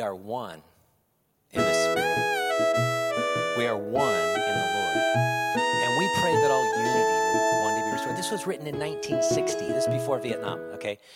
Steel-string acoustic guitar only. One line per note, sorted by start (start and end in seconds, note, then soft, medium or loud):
1.56 2.12 E2 medium
1.56 2.16 E3 medium
1.56 3.15 B3 medium
1.56 1.96 E4 medium
1.56 2.16 G#4 medium
1.97 2.59 E4 medium
2.16 2.72 E3 medium
2.16 3.92 G#4 medium
2.59 4.36 E4 medium
2.77 3.32 B2 medium
3.17 3.93 B3 medium
3.36 3.91 E3 medium
3.95 4.51 E2 medium
3.95 4.55 G#4 medium
4.36 4.94 E4 medium
4.55 5.10 E3 medium
4.55 6.31 G#4 medium
4.95 6.75 E4 medium
5.14 5.70 B2 medium
5.55 6.31 B3 medium
5.73 6.29 E3 medium
6.32 6.88 A2 medium
6.32 6.92 A4 medium
6.75 6.85 C#4 medium
6.85 7.33 E4 soft
6.94 7.49 E3 medium
6.94 8.69 A4 medium
7.34 9.11 E4 medium
7.52 8.07 E3 medium
7.92 8.68 C#4 medium
8.10 8.66 E3 medium
8.73 9.27 E2 medium
8.73 9.30 G#4 medium
9.12 9.68 E4 medium
9.31 9.86 E3 medium
9.31 9.49 F#4 medium
9.49 10.87 G#4 soft
9.69 10.87 E4 medium
9.87 10.43 B2 medium
10.29 10.87 B3 medium
10.47 10.87 E3 medium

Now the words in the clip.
are one in the Spirit. We are one in the Lord. And we pray that all unity will one day be restored. This was written in 1960. This is before Vietnam, okay?